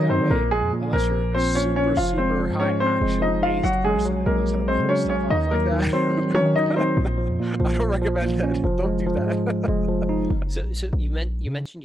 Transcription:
0.00 0.11 D#3 loud
0.00 0.33 D#3 loud
0.00 0.33 F#3 medium
0.09 0.21 F#2 loud
0.09 0.29 C4 medium
0.09 0.30 D#4 medium
0.09 0.28 C5 medium
0.20 0.30 D#3 loud
0.30 0.63 A#1 loud
0.30 0.71 A#2 medium
0.30 0.50 A#3 medium
0.30 0.49 A#4 medium
0.51 0.92 F3 medium
0.51 0.70 G#3 medium
0.51 0.70 G#4 loud
0.62 0.72 F2 loud
0.73 1.54 A#2 medium
0.93 1.93 A#1 loud
0.93 1.33 F3 medium
0.93 1.33 A#3 medium
0.93 1.32 A#4 medium
1.35 1.97 F3 medium
1.35 1.54 C4 medium
1.35 1.53 C5 medium
1.55 1.97 A#2 medium
1.55 1.75 C#4 medium
1.55 1.74 C#5 medium
1.76 1.97 C#4 medium
1.76 1.95 C#4 medium
1.76 1.95 C#5 medium
1.97 2.51 F1 loud
1.97 2.38 F3 medium
1.97 2.16 F4 medium
1.97 2.16 F5 medium
2.18 2.58 G#3 medium
2.18 2.37 C4 medium
2.18 2.37 C5 medium
2.40 3.21 F3 medium
2.49 2.99 G#2 loud
2.59 3.01 G#3 medium
2.59 2.79 C#4 medium
2.59 2.78 C#5 medium
2.80 3.20 C4 medium
2.80 3.20 C5 medium
3.01 3.61 F1 loud
3.01 3.64 G#3 medium
3.22 3.64 F3 medium
3.22 3.41 D#4 medium
3.22 3.41 D#5 medium
3.42 3.64 D#4 medium
3.42 3.62 F4 medium
3.42 3.62 F5 medium
3.63 3.96 F#1 loud
3.63 4.04 F#3 medium
3.63 3.83 F#4 medium
3.63 3.82 F#5 medium
3.84 4.25 G#3 medium
3.84 4.04 G#3 medium
3.84 4.03 G#4 medium
3.95 4.25 A#1 medium
4.05 4.88 F#3 medium
4.26 4.80 A#1 loud
4.26 4.67 G#3 medium
4.26 4.66 A#3 medium
4.26 4.65 A#4 medium
4.68 5.30 G#3 medium
4.68 4.87 C4 medium
4.68 4.87 C5 medium
4.78 5.06 C#3 loud
4.89 5.31 F#3 medium
4.89 5.08 C#4 medium
4.89 5.07 C#5 medium
5.04 5.29 A#1 medium
5.09 5.30 C#4 medium
5.09 5.29 C#4 medium
5.09 5.28 C#5 medium
5.30 5.90 D#2 loud
5.30 5.71 D#3 medium
5.30 5.50 D#4 medium
5.30 5.49 D#5 medium
5.51 5.92 F#3 medium
5.51 5.70 A#3 medium
5.51 5.70 A#4 medium
5.72 6.54 D#3 medium
5.93 6.33 F#3 medium
5.93 6.33 C4 medium
5.93 6.32 C5 medium
6.34 6.55 D#3 loud
6.34 6.97 F#3 medium
6.34 6.54 C#4 medium
6.34 6.53 C#5 medium
6.55 6.97 D#3 medium
6.55 6.75 D#4 medium
6.55 6.74 D#5 medium
6.76 6.95 C4 medium
6.76 6.97 D#4 medium
6.76 6.95 C5 medium
6.97 7.30 A#1 loud
6.97 7.38 A#2 medium
7.18 7.59 F3 medium
7.28 7.38 F2 loud
7.39 8.20 A#2 medium
7.60 8.60 A#1 loud
7.60 8.00 F3 medium
8.01 8.63 F3 medium
8.22 8.64 A#2 medium
8.43 8.64 C#4 medium
8.64 9.17 F1 loud
8.64 9.05 F3 medium
8.85 9.25 G#3 medium
9.07 9.87 F3 medium
9.16 9.65 G#2 loud
9.26 9.67 G#3 medium
9.68 10.28 F1 loud
9.68 10.31 G#3 medium
9.88 10.30 F3 medium
10.09 10.30 D#4 medium
10.30 10.63 F#1 loud
10.62 10.91 A#1 loud
10.93 11.46 A#1 loud
11.45 11.66 C#3 loud

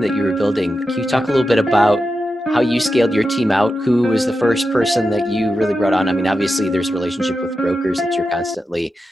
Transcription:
0.08 0.87 C#4 medium
0.87 1.27 C4 medium
1.28 1.67 C#4 medium
1.67 2.46 F4 medium
2.46 2.85 D#4 medium
2.85 3.22 C#4 medium
3.24 4.03 C#4 medium
4.04 4.42 C4 medium
4.43 4.82 C#4 medium
4.82 5.61 F4 medium
5.61 5.99 D#4 medium
6.00 6.38 C#4 medium
6.40 7.19 C#4 medium
7.20 7.58 C4 medium
7.58 7.98 C#4 medium
7.98 8.55 F4 medium

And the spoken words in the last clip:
that you were building. Can you talk yeah. a little bit about how you scaled your team out? Who was the first person that you really brought on? I mean, obviously, there's relationship with brokers that you're constantly